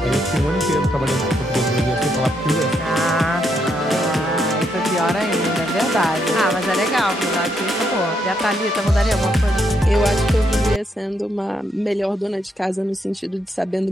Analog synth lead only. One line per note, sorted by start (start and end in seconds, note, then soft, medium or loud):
0.00 0.36 F5 loud
0.37 1.33 B4 loud
1.31 2.27 G5 loud
2.26 3.22 C5 loud
3.20 4.14 E5 loud
4.15 5.11 A4 loud
5.09 6.05 F5 loud
6.04 6.98 D5 loud
6.98 7.94 F5 loud
7.93 8.40 B4 medium
8.40 8.89 D5 medium
8.87 9.10 E5 medium
9.11 9.78 G5 loud
9.82 10.07 A5 loud
10.05 10.28 G5 medium
10.29 10.54 E5 loud
10.53 10.76 G5 medium